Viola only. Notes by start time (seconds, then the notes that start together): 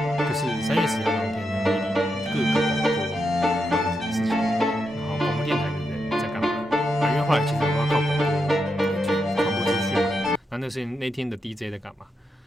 0.18 D4
0.77 D4
1.06 D4
1.65 D4
1.95 D4
2.55 D4
2.83 D4
3.42 D4
3.71 D4
4.30 C#4
4.60 C#4
5.20 D4
5.50 D4
6.11 D4
6.41 D4
6.71 D4
7.01 D4
7.31 D4
7.60 D4
7.90 D4
8.18 D4
8.48 D4
8.78 D4
9.08 D4
9.38 D4
9.66 D4
9.95 D4
10.23 D4